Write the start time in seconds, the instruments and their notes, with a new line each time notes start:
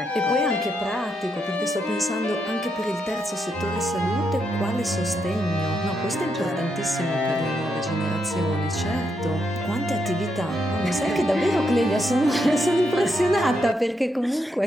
0.07 violin B4 G5
0.50 violin G4 F5
0.72 violin G#4
0.93 violin G4 D#5
1.37 violin F4 D5
1.58 violin D4
1.80 violin D#4 C5
2.23 violin F4 D5
2.44 violin G4
2.66 violin A#4 D#5
3.09 violin G#4
3.31 violin G4
3.53 cello F2, violin G#4 C5
3.76 violin A#4
3.97 cello G2, violin G#4
4.19 violin A#4
4.40 cello G#2, violin F4 C5
4.84 cello G2, violin C#5
5.05 cello F2
5.26 cello G2, violin G4 D#5
5.69 cello G#2
5.91 cello A#2
6.12 cello C3, violin D#4 C5
6.34 violin C#5
6.55 cello C#3, violin F4 D#5
6.78 violin F5
6.99 cello C3, violin G4 E5
7.43 cello A#2, violin C5
7.66 violin C#5
7.86 cello G#2, violin E4 C5
8.30 cello G2, violin A#4
8.52 violin G4
8.73 cello F2, violin F4 G#4
9.17 cello G2, violin A#4
9.40 violin C5
9.61 cello G#2, violin F5
10.05 violin D#5
10.27 violin C#5
10.48 cello G2, viola C4, violin G4 D#5
10.71 cello F2
10.92 cello D#2, viola D4
11.14 cello F2
11.36 cello G2, viola D#4, violin C5
11.80 cello G#2, viola D4
12.02 viola C4
12.24 cello A#2, viola D4, violin F4 D5
12.68 viola D#4
12.90 viola F4
13.11 cello G2, viola G4, violin A#4 D#5
13.33 cello G#2
13.55 cello A#2, viola G#4, violin C5 F5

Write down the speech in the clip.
Eh sì. ecco. E poi anche pratico, perché sto pensando anche per il terzo settore salute, quale sostegno? No, questo è certo. importantissimo certo. per le nuove generazioni, certo. Quante attività? Mamma, sai che davvero Clelia sono, sono impressionata perché comunque...